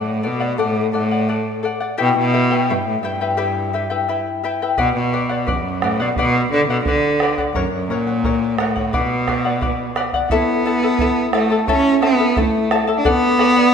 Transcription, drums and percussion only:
4.78 bombo low medium
5.47 bombo low medium
5.82 bombo rim medium
6.16 bombo low medium
6.85 bombo low medium
7.20 bombo rim medium
7.38 bombo low soft
7.55 bombo low medium
8.24 bombo low medium
8.59 bombo rim medium
8.76 bombo low medium
8.94 bombo low medium
9.28 bombo rim soft
9.28 bombo low medium
9.62 bombo low medium
9.96 bombo rim medium
10.13 bombo low soft
10.30 bombo low medium
10.99 bombo low medium
11.33 bombo rim medium
11.68 bombo low medium
12.03 bombo rim soft
12.37 bombo low medium
12.71 bombo rim medium
13.05 bombo low medium
13.39 bombo rim soft

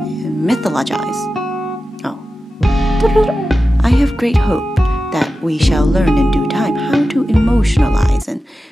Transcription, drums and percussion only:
2.63 kick loud
2.63 crash medium
3.51 cross-stick loud
3.91 kick medium
4.34 kick medium
4.77 kick medium
5.21 cross-stick medium
5.63 kick loud
6.93 cross-stick loud
7.34 kick medium
7.77 kick medium
8.03 kick medium

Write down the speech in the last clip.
Mythologize. Oh. I have great hope that we shall learn in due time how to emotionalize and